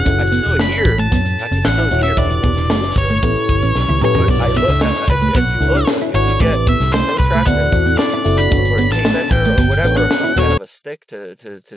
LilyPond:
<<
  \new Staff \with { instrumentName = "Lead electric guitar" } { \time 4/4 \key b \minor \tempo 4 = 114 fis''4 b''8. a''4~ a''16 fis''8. e''16 | d''4. cis''2 cis''8 | d''8 e''8 cis''8 b'8 fis''4 r8 cis''8 | d''8 e''8 c''8 b'8 fis''4 d''8. b''16~ |
b''8. a''8. g''4~ g''16 fis''8. cis''8 | }
  \new Staff \with { instrumentName = "FM electric piano" } { \time 4/4 \key b \minor <cis' e' fis' a' cis''>4. r2 <cis' e' fis' a' cis''>8 | <d' e' fis' g' b'>4. r8 <cis' e' g' a' b'>4~ <cis' e' g' a' b'>16 r16 <cis' e' g' a' b'>8 | <d' e' fis' a' cis''>4. r4 <d' e' fis' a' b' cis''>4 <d' e' fis' a' cis''>8 | <c' e' g' a' b'>4. r8 <c' e' fis' a' d''>8 <c' e' fis' a' d''>4 <c' e' fis' a' d''>8 |
<b d' fis' a' b' cis''>4. r4 <b d' fis' a' b' cis''>4 <b d' fis' a' cis''>8 | }
  \new Staff \with { instrumentName = "Clean electric guitar" } { \time 4/4 \key b \minor cis'16 r16 b16 r16 a16 r8 a16 b16 r8 cis'16 r16 e'16 r16 cis'16 | e'16 r16 b16 r16 a16 r8 a16 b16 r8 cis'16 r16 e'16 r16 cis'16 | b16 r16 b16 r16 a16 r8 a16 b16 r8 d'16 r16 e'16 r16 d'16 | a16 r16 b16 r16 a16 r8 a16 b16 r8 c'16 r16 e'16 r16 d'16 |
d'16 r16 b16 r16 a16 r8 a16 b16 r8 d'16 r16 e'16 r16 d'16 | }
  \new Staff \with { instrumentName = "Fingered electric bass" } { \clef bass \time 4/4 \key b \minor fis,,8. e,,16 fis,,8 a,,8 fis,8 r16 fis,,16 a,,8 ees,,8 | e,,8 e,,8 fis,,8 g,,8 a,,16 r16 g,,16 a,,16 b,,16 cis,16 r16 e,16 | b,,8. cis,8 r16 cis,8 b,,8 cis,8 r8 gis,,8 | a,,8. c,8 r16 c,8 d,8 e,8 r8 fis,,8 |
g,,8. a,,8 r16 a,,8 g,,8 a,,8 r8 ees,,8 | }
  \new DrumStaff \with { instrumentName = "Drums" } \drummode { \time 4/4 <hh bd>16 hh16 hh16 hh16 sn16 <hh sn>16 <hh bd>16 hh16 <hh bd>16 hh16 hh16 hh16 sn16 hh16 hh16 hh16 | <hh bd>16 hh16 <hh bd>16 <hh sn>16 sn16 <hh sn>16 <hh bd>16 hh16 <hh bd>16 hh16 <hh bd>16 hh16 sn16 tommh16 toml16 tomfh16 | <cymc bd>16 hh16 hh16 <hh sn>16 sn16 <hh sn>16 <hh bd>16 hh16 <hh bd>16 hh16 hh16 hh16 sn16 hh16 hh16 hh16 | <hh bd>16 hh16 <hh bd>16 <hh sn>16 sn16 <hh sn>16 <hh bd>16 hh16 <hh bd>16 hh16 <hh bd>16 hh16 sn16 hh16 hh16 hh16 |
<hh bd>16 hh16 hh16 <hh sn>16 sn16 hh16 <hh bd>16 hh16 <hh bd>16 hh16 hh16 hh16 sn16 hh16 hh16 hh16 | }
>>